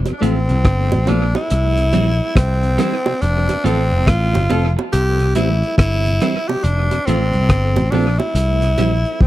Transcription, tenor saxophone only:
0.19 D4
0.23 C4
1.08 D4
1.36 E4
2.36 C4
3.21 D4
3.65 C4
4.07 F4
4.92 G4
5.35 E4
5.78 E4
6.48 G4
6.64 D4
7.06 C4
7.91 D4
8.18 E4
9.22 C4

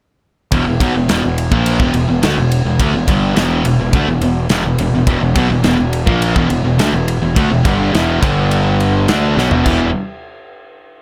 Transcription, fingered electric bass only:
0.53 E1
0.68 E1
0.81 B1
0.97 E1
1.10 E1
1.26 E1
1.52 A#1
1.80 E1
1.95 E1
2.09 E1
2.24 D2
2.38 E1
2.65 E1
2.80 D2
2.94 E1
3.08 G1
3.37 E1
3.66 E1
3.80 E1
3.93 D2
4.08 E1
4.21 E1
4.50 E1
4.65 E1
4.79 E1
4.93 E1
5.07 E1
5.21 E1
5.36 B1
5.51 E1
5.65 E1
5.80 E1
6.07 A#1
6.36 E1
6.51 E1
6.65 E1
6.79 D2
6.93 E1
7.22 E1
7.37 D2
7.51 E1
7.65 G1
7.95 E1
8.23 G1
9.09 D2
9.37 B1
9.52 E1
9.66 E1

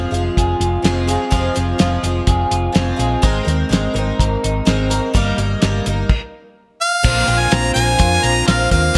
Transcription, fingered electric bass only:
0.12 F1
0.37 F1
0.60 F1
0.84 F1
1.33 F1
1.57 F1
1.81 F1
2.03 F1
2.27 F1
2.51 F1
2.75 F1
2.99 A#1
3.24 G#1
3.47 D#2
3.70 G#1
3.95 G#1
4.19 G#1
4.44 G#1
4.67 G#1
5.15 G1
5.38 G1
5.63 G1
5.86 G1
7.05 A#1
7.28 A#1
7.52 A#1
7.76 A#1
7.99 F2
8.24 A#1
8.48 A#1
8.71 D#2

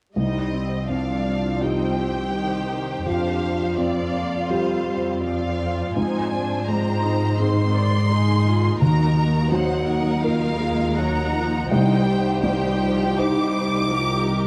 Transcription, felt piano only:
0.16 C2
0.89 C4
1.62 D#4 G4
3.06 F2
3.78 C4
4.50 F4 G4
5.97 G#2
6.68 G#3
7.39 D#4 G#4
8.81 D#2
9.52 F#3
10.23 D#4 A#4
11.71 C2
12.44 G3
13.18 D#4 C5

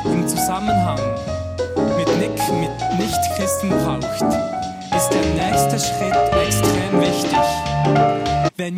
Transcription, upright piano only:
Already playing: G#5
0.05 F3 G#3 A#3 D#4
0.37 F#5
0.68 F5
0.86 D#5
0.98 C#5
1.28 D#5
1.59 B4
1.76 D#3 G#3 A3 C#4 D#5
1.90 C#5
2.07 D#3 G#3 A3 C#4 B4
2.40 G#5
2.48 F3 G#3 C4 C#4
2.81 F#5
3.13 F5
3.30 D#5
3.41 C#5
3.70 E3 G#3 B3 D#4 D#5
4.03 E5
4.20 E3 A3 A#3 D4 F#5
4.33 E5
4.53 F#5
4.92 C#5 D#5 G#5
5.10 F#3 G#3 C#4 D#4
5.39 F#5
5.51 G#4 C#5 F5
6.01 D#5
6.11 G#4 D5 F5
6.32 F4 G#4 D5
6.63 F3 G#3 C4 D4
6.92 F3 G#3 C4 D4
7.34 D5 F5 A5
7.83 F3 G3 A3 D4 G5
7.95 F5
7.99 A4 D5
8.44 D#5

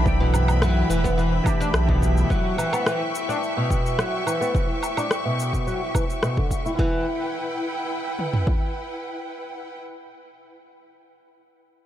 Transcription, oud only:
0.20 B2
0.62 F#3
0.90 E3
1.04 B3
1.18 E3
1.60 D4
1.89 B2
2.30 F#3
2.58 E3
2.73 B3
2.86 E3
3.29 D4
3.57 B2
3.98 F#3
4.27 E3
4.41 B3
4.55 E3
4.97 D4
5.25 B2
5.67 F#3
5.95 E3
6.23 B2
6.38 D3
6.66 E4
6.79 E3

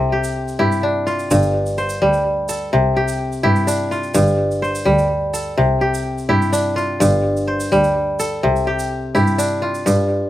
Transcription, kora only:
Already playing: C3 A4 C5
0.12 G4
0.59 E4 G4
0.83 D4
1.07 F4
1.31 G2
1.78 C5
2.02 G3
2.49 A4
2.73 C3
2.96 G4
3.43 E4 G4
3.67 D4
3.91 F4
4.14 G2
4.62 C5
4.85 G3
5.34 A4
5.58 C3
5.81 G4
6.29 E4 G4
6.53 D4
6.76 F4
7.00 G2
7.47 C5
7.72 G3
8.20 A4
8.43 C3
8.67 G4
9.15 E4 G4
9.38 D4
9.62 F4
9.86 G2

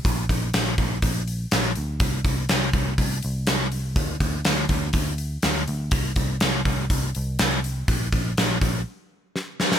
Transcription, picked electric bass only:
0.06 A#1
0.30 A#1
0.55 A#1
0.79 A#1
1.03 A#1
1.53 A#1
1.77 D2
2.01 C2
2.25 C2
2.51 C2
2.74 C2
2.99 C2
3.25 C2
3.49 C2
3.97 D2
4.21 D2
4.46 D2
4.70 D2
4.94 D2
5.44 D2
5.68 D2
5.92 C2
6.17 C2
6.42 C2
6.66 C2
6.90 C2
7.16 C2
7.40 C2
7.89 A#1
8.13 A#1
8.38 A#1
8.62 A#1

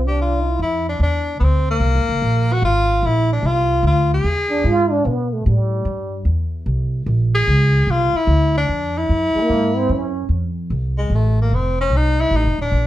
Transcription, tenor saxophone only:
0.08 G4
0.22 F4
0.62 E4
0.89 D4
1.03 D4
1.40 B3 C4
1.71 A#3
2.53 F#4
2.65 F4
3.06 E4
3.33 D4
3.47 F4
3.87 F4
4.14 G#4
7.35 G#4
7.91 F4
8.17 E4
8.58 D4
8.98 E4
10.98 G#3
11.16 A3
11.42 A#3
11.55 C4
11.81 C#4
11.96 D#4
12.21 E4
12.36 D#4
12.62 D4

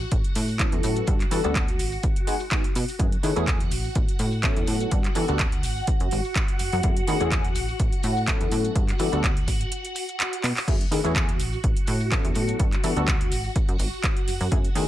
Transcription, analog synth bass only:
0.12 A1
0.36 A2
0.73 E2
0.84 A2
1.07 G2
1.32 E3
1.45 D2
1.80 G#1
2.76 B2
3.00 F#2
3.23 D#3
3.37 E2
3.71 A1
3.96 A1
4.19 A2
4.57 E2
4.68 A2
4.92 G2
5.16 E3
5.29 D2
5.64 G#1
6.01 F#2
6.12 G#1
6.60 F#2
6.73 F#2
6.84 F#2
7.08 D#3
7.21 E2
7.56 A1
7.80 A1
8.04 A2
8.41 E2
8.52 A2
8.76 G2
9.00 E3
9.13 D2
9.48 G#1
10.44 B2
10.68 F#2
10.91 D#3
11.05 E2
11.40 A1
11.64 A1
11.88 A2
12.25 E2
12.36 A2
12.60 G2
12.84 E3
12.96 D2
13.32 G#1
13.69 F#2
13.80 G#1
14.28 F#2
14.41 F#2
14.52 F#2
14.75 D#3

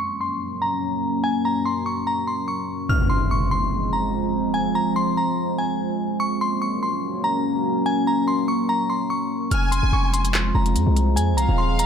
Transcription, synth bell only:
0.00 C#6
0.21 C6
0.62 A#5
1.24 G#5
1.45 A#5
1.66 C6
1.86 C#6
2.07 A#5
2.27 C6
2.48 C#6
2.89 F6
3.10 C6
3.31 C#6
3.51 C6
3.93 A#5
4.54 G#5
4.75 A#5
4.96 C6
5.17 A#5
5.58 G#5
6.20 C#6
6.41 C6
6.62 C#6
6.83 C6
7.24 A#5
7.86 G#5
8.07 A#5
8.28 C6
8.48 C#6
8.69 A#5
8.90 C6
9.10 C#6
9.52 F6
9.72 C6
9.93 C#6
10.13 C6
10.55 A#5
11.16 G#5
11.37 A#5
11.58 C6
11.79 A#5

